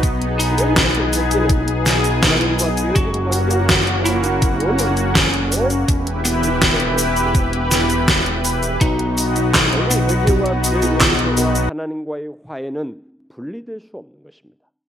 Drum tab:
HH |xxoxxxoxxxoxxxox|xxoxxxoxxxoxxxox|xxoxxxoxxxoxxxox|xxoxxxoxxxoxxxox|
SH |x-xxx-xxx-xxx-xx|x-xxx-xxx-xxx-xx|x-xxx-xxx-xxx-xx|x-xxx-xxx-xxx-xx|
CP |----------------|----------------|----------------|----x-------x---|
SD |----o-----o-o---|----o-------o---|----o-----o-o---|----o-------o---|
BD |o---o---o---o---|o---o---o---o---|o---o---o---o---|o---o---o---o---|